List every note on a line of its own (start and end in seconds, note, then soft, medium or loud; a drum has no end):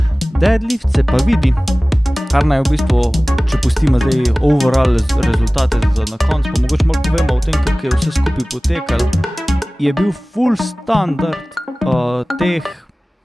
0.11 0.18 C#2 loud
0.21 open hi-hat medium
0.21 mid tom medium
0.35 0.52 C#2 medium
0.35 0.38 C#4 medium
0.46 0.52 D#4 loud
0.46 kick loud
0.46 high tom soft
0.70 open hi-hat medium
0.84 0.92 C#2 medium
0.95 0.99 C#4 medium
0.95 kick loud
1.08 1.16 C#2 medium
1.08 1.13 D#4 loud
1.08 high tom soft
1.08 cowbell medium
1.19 1.29 B1 medium
1.19 1.21 C#4 medium
1.19 open hi-hat medium
1.32 1.40 C#2 medium
1.32 1.35 D#4 loud
1.32 mid tom medium
1.43 kick loud
1.57 1.65 F#2 medium
1.57 1.59 C#4 medium
1.68 1.78 B1 medium
1.68 1.74 C#4 medium
1.68 open hi-hat medium
1.68 high tom soft
1.81 1.89 C#2 loud
1.92 kick loud
2.05 2.13 C#2 loud
2.05 2.09 C#4 medium
2.05 closed hi-hat soft
2.16 2.23 D#4 loud
2.16 open hi-hat medium
2.16 high tom soft
2.16 cowbell medium
2.30 2.47 C#2 medium
2.30 closed hi-hat soft
2.41 kick loud
2.41 cross-stick medium
2.65 2.69 C#4 medium
2.65 kick medium
2.65 open hi-hat medium
2.79 2.87 C#2 medium
2.79 2.84 D#4 loud
2.79 closed hi-hat soft
2.79 high tom soft
2.90 kick loud
3.03 3.11 C#2 medium
3.03 closed hi-hat soft
3.14 3.24 B1 medium
3.14 open hi-hat medium
3.14 mid tom medium
3.27 3.35 C#2 medium
3.27 3.31 C#4 medium
3.27 3.34 F#4 medium
3.27 3.34 G#4 medium
3.27 3.34 C#5 loud
3.27 closed hi-hat soft
3.38 3.44 D#4 medium
3.38 kick loud
3.38 cross-stick medium
3.38 high tom soft
3.52 3.60 G#1 medium
3.52 closed hi-hat soft
3.52 cowbell medium
3.63 3.73 C#2 medium
3.63 open hi-hat medium
3.76 3.84 G#1 medium
3.76 cross-stick medium
3.76 closed hi-hat medium
3.87 3.91 C#4 medium
3.87 kick loud
4.01 4.09 C#2 loud
4.01 4.06 D#4 loud
4.01 4.07 F#4 loud
4.01 4.07 G#4 medium
4.01 4.07 C#5 loud
4.01 closed hi-hat soft
4.01 high tom soft
4.12 open hi-hat medium
4.12 mid tom medium
4.25 4.42 C#2 medium
4.25 closed hi-hat medium
4.36 kick loud
4.36 cross-stick medium
4.50 4.53 C#4 medium
4.60 4.66 D#4 loud
4.60 open hi-hat medium
4.60 high tom soft
4.74 4.82 C#2 medium
4.74 closed hi-hat medium
4.85 kick loud
4.85 cowbell medium
4.98 5.06 C#2 medium
4.98 closed hi-hat soft
5.09 5.19 B1 medium
5.09 5.13 C#4 medium
5.09 open hi-hat medium
5.23 5.31 C#2 medium
5.23 5.28 D#4 loud
5.23 5.29 F#4 medium
5.23 5.29 G#4 medium
5.23 5.29 C#5 loud
5.23 closed hi-hat medium
5.23 mid tom medium
5.23 high tom soft
5.34 kick loud
5.34 cross-stick medium
5.47 5.55 G#1 medium
5.47 closed hi-hat soft
5.58 5.68 C#2 medium
5.58 open hi-hat medium
5.71 5.79 G#1 medium
5.71 5.75 C#4 medium
5.71 cross-stick medium
5.71 closed hi-hat medium
5.82 5.88 D#4 loud
5.82 kick loud
5.82 high tom soft
5.96 6.04 C#2 loud
5.96 closed hi-hat soft
6.07 open hi-hat medium
6.20 6.37 C#2 medium
6.20 closed hi-hat soft
6.20 cowbell medium
6.31 6.35 C#4 medium
6.31 kick loud
6.31 cross-stick medium
6.45 6.49 D#4 loud
6.45 high tom soft
6.56 kick medium
6.56 open hi-hat medium
6.69 6.77 C#2 medium
6.69 closed hi-hat medium
6.80 kick loud
6.93 7.01 C#2 medium
6.93 6.97 C#4 medium
6.93 closed hi-hat soft
7.04 7.14 B1 medium
7.04 7.10 D#4 loud
7.04 open hi-hat medium
7.04 mid tom medium
7.04 high tom soft
7.18 7.26 C#2 medium
7.18 7.24 F#4 medium
7.18 7.24 G#4 medium
7.18 7.24 C#5 loud
7.18 closed hi-hat medium
7.29 kick loud
7.29 cross-stick medium
7.42 7.50 G#1 loud
7.42 closed hi-hat soft
7.53 7.63 C#2 medium
7.53 7.57 C#4 medium
7.53 open hi-hat medium
7.53 cowbell medium
7.66 7.74 G#1 medium
7.66 7.72 D#4 loud
7.66 cross-stick medium
7.66 closed hi-hat medium
7.66 high tom soft
7.91 7.99 C#2 loud
7.91 7.97 F#4 loud
7.91 7.97 G#4 medium
7.91 7.97 C#5 loud
7.91 closed hi-hat soft
8.02 open hi-hat medium
8.02 mid tom medium
8.16 8.32 C#2 medium
8.16 8.19 C#4 medium
8.16 closed hi-hat medium
8.26 8.32 D#4 loud
8.26 cross-stick medium
8.26 high tom soft
8.40 closed hi-hat soft
8.51 open hi-hat medium
8.64 8.72 C#2 medium
8.64 closed hi-hat medium
8.75 8.79 C#4 medium
8.89 8.96 C#2 medium
8.89 8.93 D#4 loud
8.89 closed hi-hat soft
8.89 high tom soft
8.89 cowbell medium
8.99 9.09 C#2 medium
8.99 9.06 G#3 medium
8.99 9.07 F#4 loud
8.99 9.07 G#4 medium
8.99 9.07 C#5 loud
8.99 open hi-hat medium
9.13 9.21 F#2 loud
9.13 closed hi-hat medium
9.13 mid tom medium
9.24 cross-stick medium
9.38 9.41 E4 loud
9.38 closed hi-hat soft
9.48 9.58 C#2 loud
9.48 9.52 C#4 loud
9.48 open hi-hat medium
9.48 high tom soft
9.62 cross-stick medium
9.62 closed hi-hat medium
9.86 9.89 C#4 medium
9.97 10.03 D#4 medium
9.97 high tom soft
9.97 cowbell medium
10.46 10.50 C#4 medium
10.59 10.64 D#4 medium
10.59 high tom soft
10.94 mid tom medium
11.08 11.11 C#4 medium
11.19 11.25 D#4 loud
11.19 high tom soft
11.33 cowbell medium
11.57 high woodblock medium
11.68 11.72 C#4 medium
11.81 11.86 D#4 loud
11.81 high tom soft
11.92 mid tom medium
12.30 12.33 C#4 medium
12.30 high woodblock medium
12.41 12.47 D#4 loud
12.41 high tom soft
12.65 cowbell medium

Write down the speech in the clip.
Deadlift se pa vidi, kar naj v bistvu, če pustimo zdaj overall rezultate za na koncu, pa mogoče malo povemo o tem, kako je vse skupaj potekalo. Je bil full standard uh, teh